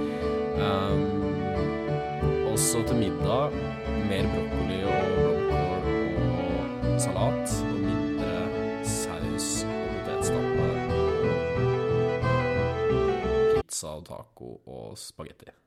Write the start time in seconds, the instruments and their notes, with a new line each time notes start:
Already playing: harpsichord D3, viola section A3, violin section D5 F#5
0.04 cello B3
0.20 double bass section D2, harpsichord D3 A3 D4, cello section D3, viola section A3, violin section D5 F#5
0.54 double bass section D2, harpsichord D3, cello section D3, viola section A3, cello C#4, violin section D5 F#5
0.87 double bass section D2, cello section D3, harpsichord D3, viola section A3, cello D4, violin section D5 F#5
1.20 double bass section D2, cello section D3, harpsichord D3, viola section A3, violin section D5 F#5
1.38 cello F#4
1.53 double bass section D2, cello section D3, harpsichord D3 A3 D4, viola section A3, cello E4, violin section D5 F#5
1.86 double bass section D2, cello section D3, harpsichord D3, viola section A3, cello F#4, violin section D5 F#5
2.20 double bass section D2, cello section D3, harpsichord D3, viola section B3, cello G4, violin section D5 G5
2.52 double bass section D2, cello section D3, harpsichord D3, viola section B3, cello E4, violin section D5 G5
2.86 double bass section D2, cello section D3, harpsichord D3 B3 D4, viola section B3, cello D4, violin section D5 G5
3.18 double bass section D2, cello section D3, harpsichord D3, cello B3, viola section B3, violin section D5 G5
3.51 double bass section C#2, cello section C#3, harpsichord C#3, cello A3, viola section A3, violin section E5 G5
3.84 double bass section C#2, cello section C#3, harpsichord C#3, viola section A3, violin section E5 G5
4.18 double bass section C#2, cello section C#3, harpsichord C#3 A3 E4, viola section A3, violin section E5 G5
4.50 double bass section C#2, cello section C#3, harpsichord C#3, viola section A3, violin section E5 G5
4.83 double bass section D2, cello section D3, harpsichord D3, viola section A3, cello F#4, violin section D5 F#5
5.00 cello A4
5.16 double bass section D2, cello section D3, harpsichord D3, viola section A3, violin section D5 F#5
5.34 cello G4
5.48 double bass section D2, cello section D3, harpsichord D3 A3 D4, viola section A3, cello F#4, violin section D5 F#5
5.82 double bass section D2, cello section D3, harpsichord D3, viola section A3, cello E4, violin section D5 F#5
6.15 double bass section B1, cello section B2, harpsichord B2, viola section B3, cello D4, violin section D5 F#5
6.33 cello C#4
6.49 double bass section B1, cello section B2, harpsichord B2, viola section B3, violin section D5 F#5
6.67 cello B3
6.82 double bass section B1, cello section B2, harpsichord B2 B3 D4, viola section B3, cello D4, violin section D5 F#5
7.00 cello C#4
7.15 double bass section B1, cello section B2, harpsichord B2, viola section B3, cello B3, violin section D5 F#5
7.49 double bass section A1, cello section A2, harpsichord A2, viola section A3, cello D4, violin section E5 A5
7.83 double bass section A1, harpsichord A2, cello section A2, viola section A3, violin section E5 A5
8.18 double bass section A1, cello section A2, harpsichord A2 A3 E4, viola section A3, cello C#4, violin section E5 A5
8.52 double bass section A1, cello section A2, harpsichord A2, viola section A3, violin section E5 A5
8.86 double bass section A1, cello section A2, harpsichord A2, viola section A3, violin section E5 A5
9.20 double bass section A1, cello section A2, harpsichord A2, viola section A3, cello D4, violin section E5 A5
9.54 double bass section A1, cello section A2, harpsichord A2 A3 E4, viola section A3, cello E4, violin section E5 A5
9.71 cello F#4
9.87 double bass section A1, cello section A2, harpsichord A2, viola section A3, violin section E5 A5
10.06 cello G4
10.21 double bass section E1, cello section E2, harpsichord E2, viola section B3, cello A4, violin section E5 G5
10.38 cello G4
10.55 double bass section E1, cello section E2, harpsichord E2, viola section B3, violin section E5 G5
10.74 cello F#4
10.88 double bass section E1, cello section E2, harpsichord E2 B3 E4 G4, viola section B3, cello G4, violin section E5 G5
11.07 cello A4
11.22 double bass section E1, cello section E2, harpsichord E2, viola section B3, cello B4, violin section E5 G5
11.55 double bass section E1, harpsichord E2, cello section E2, viola section B3, cello G4, violin section E5 G5
11.73 cello A4
11.88 double bass section E1, harpsichord E2, cello section E2, viola section B3, violin section E5 G5
12.08 cello B4
12.22 double bass section E1, cello section E2, harpsichord E2 B3 E4 G4, viola section B3, cello C5, violin section E5 G5
12.39 cello B4
12.55 double bass section E1, cello section E2, harpsichord E2, viola section B3, violin section E5 G5
12.73 cello A4
12.88 double bass section C2, cello section C2, harpsichord C2, viola section A3, cello G4, violin section E5 G5
13.08 cello F#4
13.22 cello section C2, double bass section C2, harpsichord C2, viola section A3, cello A4, violin section E5 G5
13.55 cello section C2, harpsichord C2 A3 E4 G4, double bass section C2, viola section A3, cello G4, violin section E5 G5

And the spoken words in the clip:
Um, også til middag mer brokkoli og blomkål og salat, og mindre saus og potetstappe og pizza og taco og spagetti.